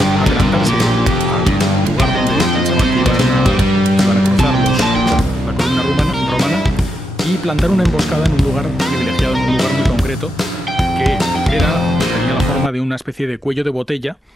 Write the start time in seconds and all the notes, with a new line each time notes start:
0.00 G1 G2 D5 G5, snare, ride
0.16 A#4 D5
0.26 D2 D3 A#4 D5, kick, ride
0.40 G1 G2 F4 A#4, kick, ride
0.54 F4 A#4
0.66 A#1 A#2 G4, ride
0.80 snare, ride
1.06 F1 F2, kick, ride
1.20 ride
1.46 G1 G2, kick, ride
1.60 snare, ride
1.86 G1 G2, ride
2.00 C2 C3 G5, kick, ride
2.15 D#5
2.27 C5, ride
2.40 F2 F3 G5, snare, ride
2.55 D#5
2.66 ride
2.70 C5
2.79 C2 C3 C5, kick, ride
3.06 A#1 A#2, kick, ride
3.13 snare
3.19 C2 C3, snare, ride
3.45 G2 G3, kick, ride
3.59 G2 G3, kick, ride
3.86 ride
3.99 snare, ride
4.26 ride
4.38 C2 C3 A5, kick, ride
4.54 G5
4.66 C5, ride
4.73 snare
4.78 A#1 A#2, snare, ride
4.82 A5
4.95 G5
5.06 snare
5.12 floor tom
5.19 C2, kick, open hi-hat
5.59 F2 C5, snare, open hi-hat
5.99 C2, kick, open hi-hat
6.14 A#4
6.28 D#4
6.38 G2 E4, snare, open hi-hat
6.65 C2, kick
6.79 kick, open hi-hat
7.19 snare, open hi-hat
7.58 A#1, kick, open hi-hat
7.85 D#2, kick
7.99 snare, open hi-hat
8.26 F1, kick
8.39 C2, kick, open hi-hat
8.78 F2 C5, snare, open hi-hat
9.19 C2, kick, open hi-hat
9.35 A#4
9.48 D#4
9.58 G2 E4, snare, open hi-hat
9.85 C2, kick
9.99 kick, open hi-hat
10.39 snare, open hi-hat
10.68 G5
10.79 F2, kick, open hi-hat
11.06 G2, kick
11.20 F2 A#5, snare, open hi-hat
11.35 G5
11.46 C2 F5, kick
11.59 F1 F2 C5, kick, open hi-hat
12.00 A#1 A#2, snare, open hi-hat
12.40 F1 F2, kick, open hi-hat